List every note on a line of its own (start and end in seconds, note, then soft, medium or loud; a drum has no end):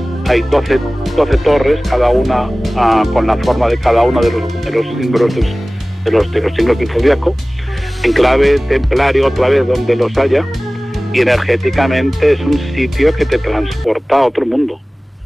0.00 0.25 E2 medium
0.00 0.24 G3 medium
0.00 0.24 C4 medium
0.00 0.29 C4 medium
0.00 0.15 F4 medium
0.15 0.28 G4 medium
0.26 0.65 C2 medium
0.26 kick soft
0.26 snare medium
0.26 hi-hat pedal medium
0.26 ride medium
0.30 0.65 C4 medium
0.30 0.65 E4 medium
0.30 0.69 A4 medium
0.52 ride soft
0.66 1.04 G1 medium
0.66 0.90 F3 soft
0.66 0.91 A#3 medium
0.66 0.91 C4 medium
0.66 1.43 D4 medium
0.66 1.43 F4 medium
0.66 0.95 A#4 medium
0.66 kick soft
0.66 ride medium
0.94 1.06 G4 medium
1.05 1.44 F1 medium
1.05 1.34 A#4 medium
1.05 kick soft
1.05 snare medium
1.05 hi-hat pedal medium
1.05 ride medium
1.32 2.09 E4 medium
1.32 2.16 C5 medium
1.32 kick medium
1.32 crash medium
1.44 1.83 F#1 medium
1.44 1.69 E3 medium
1.44 1.70 A#3 medium
1.44 1.70 C4 medium
1.84 2.23 A#1 medium
1.84 kick soft
1.84 snare medium
1.84 hi-hat pedal medium
1.84 ride medium
2.14 2.88 G3 medium
2.14 2.88 A3 medium
2.14 2.50 E4 medium
2.25 2.63 F1 medium
2.25 2.85 F3 soft
2.25 2.86 A3 soft
2.25 2.86 E4 medium
2.25 2.86 G4 medium
2.25 kick soft
2.25 ride medium
2.64 2.88 G1 medium
2.64 2.78 F4 medium
2.64 kick soft
2.64 snare medium
2.64 hi-hat pedal soft
2.64 ride medium
2.90 2.96 G1 soft
2.90 3.41 F3 medium
2.90 3.41 A3 medium
2.90 3.67 A3 medium
2.90 3.67 C4 medium
2.90 3.32 F4 loud
2.90 3.41 G4 medium
2.90 ride soft
3.04 3.42 B1 medium
3.04 kick soft
3.04 ride medium
3.31 3.37 G4 medium
3.43 3.82 C2 medium
3.43 3.56 A4 medium
3.43 kick soft
3.43 snare medium
3.43 hi-hat pedal soft
3.43 ride medium
3.70 3.77 B4 medium
3.70 ride soft
3.83 4.21 D2 medium
3.83 4.59 E4 medium
3.83 4.99 F4 medium
3.83 4.98 C5 medium
3.83 kick soft
3.83 ride medium
4.09 4.21 D3 medium
4.09 4.21 F3 medium
4.09 4.21 C4 medium
4.09 4.22 E4 medium
4.22 4.61 F2 medium
4.22 kick soft
4.22 snare medium
4.22 hi-hat pedal medium
4.22 ride medium
4.49 ride soft
4.63 5.01 D3 medium
4.63 kick soft
4.63 ride medium
4.90 5.39 D3 medium
4.90 5.39 A#3 medium
4.90 5.40 C4 medium
4.90 5.40 F#4 medium
5.01 5.40 C3 medium
5.01 hi-hat pedal medium
5.15 snare medium
5.29 snare medium
5.41 5.79 G2 medium
5.41 5.65 G3 soft
5.41 5.65 B3 medium
5.41 5.65 E4 medium
5.41 5.65 A4 medium
5.41 kick medium
5.41 crash medium
5.68 ride soft
5.80 6.19 F#2 medium
5.80 kick soft
5.80 hi-hat pedal medium
5.80 ride medium
6.07 6.21 G4 medium
6.07 ride soft
6.20 6.58 E2 medium
6.20 6.48 F4 medium
6.20 kick soft
6.20 ride soft
6.48 6.84 E4 medium
6.59 6.98 D2 medium
6.59 6.83 G3 medium
6.59 6.84 B3 medium
6.59 6.84 E4 medium
6.59 6.84 A4 medium
6.59 kick soft
6.59 hi-hat pedal medium
6.59 ride medium
6.86 ride soft
6.99 7.38 C#2 medium
6.99 7.23 B3 medium
6.99 7.23 E4 soft
6.99 7.24 G4 medium
6.99 kick soft
6.99 ride medium
7.38 7.77 B1 medium
7.38 kick soft
7.38 hi-hat pedal medium
7.38 ride medium
7.67 7.79 G4 medium
7.77 8.16 F#1 medium
7.77 kick soft
7.77 ride medium
7.82 8.06 F#4 medium
8.08 8.43 E4 medium
8.17 8.56 A#1 medium
8.17 8.42 F#3 soft
8.17 8.42 A#3 soft
8.17 8.42 E4 soft
8.17 8.42 G4 soft
8.17 kick soft
8.17 hi-hat pedal medium
8.17 ride medium
8.44 snare soft
8.44 ride soft
8.57 8.96 B1 medium
8.57 8.81 A3 medium
8.57 8.82 D4 medium
8.57 8.82 F#4 medium
8.57 kick soft
8.57 ride medium
8.84 kick medium
8.96 9.35 D2 medium
8.96 kick soft
8.96 hi-hat pedal soft
8.96 ride medium
9.23 9.74 A3 medium
9.23 9.74 D4 medium
9.23 9.75 F#4 medium
9.23 9.37 G4 medium
9.23 ride soft
9.36 9.75 F#2 medium
9.36 10.00 F#4 medium
9.36 kick soft
9.36 ride medium
9.75 10.15 A2 medium
9.75 10.00 A3 soft
9.75 10.01 D4 soft
9.75 10.01 F#4 medium
9.75 kick soft
9.75 hi-hat pedal medium
9.75 ride medium
10.02 ride soft
10.15 10.54 F#2 medium
10.15 10.77 F#3 soft
10.15 10.77 A#3 medium
10.15 10.77 E4 medium
10.15 10.77 G#4 medium
10.15 kick soft
10.15 ride medium
10.43 10.55 A#4 medium
10.54 10.93 A#2 medium
10.54 kick soft
10.54 hi-hat pedal medium
10.54 ride medium
10.59 11.19 G#4 medium
10.94 11.33 G#2 medium
10.94 11.19 F#3 soft
10.94 11.19 A#3 medium
10.94 11.19 E4 medium
10.94 11.19 G#4 medium
10.94 kick soft
10.94 ride medium
11.21 ride soft
11.34 11.73 F#2 medium
11.34 kick soft
11.34 hi-hat pedal medium
11.34 ride medium
11.60 11.75 C5 medium
11.60 ride soft
11.73 12.12 F2 medium
11.73 11.98 F3 soft
11.73 11.98 C4 soft
11.73 11.98 D4 soft
11.73 11.98 A4 soft
11.73 12.37 A4 medium
11.73 kick soft
11.73 ride medium
12.13 12.52 E2 medium
12.13 kick soft
12.13 hi-hat pedal soft
12.13 ride medium
12.39 12.89 F3 medium
12.39 12.90 C4 medium
12.39 12.90 D4 medium
12.39 12.90 A4 medium
12.52 12.91 D2 medium
12.52 kick soft
12.52 ride medium
12.92 13.31 B1 medium
12.92 13.56 A4 medium
12.92 kick soft
12.92 hi-hat pedal medium
12.92 ride medium
13.06 snare soft
13.19 snare soft
13.32 13.70 A1 medium
13.32 kick soft
13.32 ride medium
13.61 13.72 G4 medium
13.71 13.84 C2 medium
13.71 13.84 A4 medium
13.71 kick soft
13.71 hi-hat pedal soft
13.71 ride medium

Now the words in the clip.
Hay 12, 12 torres, cada una ah, con la forma de cada uno de los, de los símbolos del- de, los, de los signos del zodiaco. En clave templario, otra vez donde los haya. Y energéticamente es un sitio que te transporta a otro mundo.